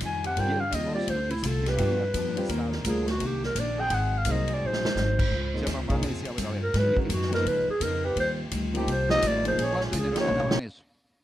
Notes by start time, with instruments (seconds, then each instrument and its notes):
0.00 upright bass F2, steel-string acoustic guitar D#3 G3 C4 F4, kick, hi-hat pedal, ride
0.06 clarinet G#5
0.23 trombone section F3 C4 D#4 G4, clarinet F#5, ride
0.36 upright bass G2, steel-string acoustic guitar D#3 G3 C4, grand piano G3 C4 F4 A#4, kick, ride
0.40 steel-string acoustic guitar F4, clarinet G5
0.61 clarinet F5
0.72 upright bass D#2, steel-string acoustic guitar D#3 G3 C4 F4, clarinet D#5, kick, hi-hat pedal, ride
0.94 grand piano G3 C4 F4 G4, clarinet D5
1.07 upright bass D2, steel-string acoustic guitar D3 A3 C4 F4, clarinet C5, kick, ride
1.30 clarinet E4, ride
1.43 upright bass C2, steel-string acoustic guitar D3 A3 C4 F4, kick, hi-hat pedal, ride
1.47 clarinet A4
1.66 trombone section F3 B3 D4 G4, clarinet B4, snare, ride
1.78 upright bass G2, steel-string acoustic guitar G2 F3 B3 D4, grand piano B3 D4 F4 G4, kick, ride
2.14 upright bass F2, steel-string acoustic guitar G2 F3 B3 D4, kick, hi-hat pedal, ride
2.36 grand piano G3 C4 F4 G4, ride
2.48 upright bass D#2, steel-string acoustic guitar C3 D#3 A#3 D4, trombone section D#3 C4 D4 A#4, kick, ride
2.72 snare
2.84 upright bass D2, steel-string acoustic guitar C3 D#3 A#3 D4, grand piano G3 C4 F4 A#4, clarinet G#4, kick, hi-hat pedal, ride
3.08 clarinet F#4, snare, ride
3.20 upright bass C2, steel-string acoustic guitar C3 D#3 A#3 D4, kick, ride
3.26 clarinet G4
3.43 clarinet A#4, snare
3.55 upright bass A#1, steel-string acoustic guitar C3 D#3 A#3 D4, kick, hi-hat pedal, ride
3.60 clarinet D5
3.77 trombone section F#3 C4 D#4 G#4, clarinet G5
3.90 upright bass G#1, steel-string acoustic guitar G#2 F#3 C4 D#4, kick, ride
3.94 clarinet F#5
4.18 clarinet F5
4.25 upright bass C2, steel-string acoustic guitar G#2 F#3 C4 D#4, grand piano A#3 D#4 G#4 C5, kick, hi-hat pedal, ride
4.31 clarinet D#5
4.48 trombone section F#3 C4 D#4 G#4, ride
4.53 clarinet D5
4.61 upright bass A#1, steel-string acoustic guitar G#2 F#3 C4
4.65 steel-string acoustic guitar D#4, clarinet C5
4.73 snare
4.85 snare
4.95 upright bass G#1, steel-string acoustic guitar G#2 F#3, snare, hi-hat pedal
5.00 steel-string acoustic guitar C4 D#4
5.19 kick, crash
5.31 upright bass C#2, steel-string acoustic guitar C#3 G#3 C4 F4, kick
5.54 grand piano A#3 D#4 G#4 C5
5.66 upright bass D#2, steel-string acoustic guitar C#3 G#3 C4 F4, kick, snare, hi-hat pedal, ride
5.77 upright bass C#2
5.88 upright bass C2, trombone section F3 C4 C#4 G#4, grand piano A#3 D#4 G#4 C#5, kick, ride
6.01 upright bass F2, steel-string acoustic guitar C#3 G#3 C4 F4, kick, ride
6.25 muted upright bass stroke, ride
6.38 upright bass G2, steel-string acoustic guitar C#3 G#3 C4 F4, kick, hi-hat pedal, ride
6.63 clarinet A#4
6.74 upright bass G#2, steel-string acoustic guitar G#2 F#3 B3 D#4, kick, snare, ride
6.78 clarinet B4
6.96 grand piano G#3 C#4 F#4 A#4, kick
7.00 clarinet D#4
7.09 upright bass F#2, steel-string acoustic guitar G#2 F#3 B3 D#4, clarinet F#4, kick, hi-hat pedal, ride
7.22 snare
7.31 grand piano F3 A#3 D#4 B4, clarinet A#4, snare, ride
7.45 upright bass C#2, steel-string acoustic guitar C#3 F3 B3 D#4, clarinet B4, kick, ride
7.68 clarinet G#4, muted upright bass stroke
7.80 upright bass F2, steel-string acoustic guitar C#3 F3 B3 D#4, clarinet A#4, kick, hi-hat pedal, ride
8.04 trombone section F3 C4 D#4 G4, clarinet B4
8.16 upright bass D#2, steel-string acoustic guitar D#3 G3 C4 F4, clarinet C5, kick, ride
8.51 upright bass D2, steel-string acoustic guitar D#3 G3 C4 F4, kick, hi-hat pedal, ride
8.74 grand piano F3 A#3 D#4 G4, trombone section F3 C4 D#4 G4, ride
8.86 upright bass C2, steel-string acoustic guitar D#3 G3 C4 F4, kick, ride
8.91 clarinet C5
9.09 grand piano F3 A#3 D#4 G4, clarinet D#5, snare
9.22 upright bass A1, steel-string acoustic guitar D#3 G3 C4 F4, kick, hi-hat pedal, ride
9.27 clarinet D5
9.45 grand piano F3 A#3 D#4 G#4, clarinet C5, ride
9.56 upright bass A#1, steel-string acoustic guitar A#2 G#3 C#4 F4, trombone section F3 A#3 C#4 G#4, kick, ride
9.64 clarinet C#5
9.81 snare
9.86 clarinet F4
9.92 upright bass C#2, steel-string acoustic guitar A#2 G#3 C#4 F4, kick, hi-hat pedal, ride
9.99 clarinet G#4
10.15 grand piano F3 A#3 D#4 G4, muted upright bass stroke, snare, ride
10.21 clarinet C#5
10.27 upright bass A#1, steel-string acoustic guitar D#3 A#3 C#4 G4, mid tom
10.40 mid tom
10.50 grand piano F3 A#3 D#4 G4, snare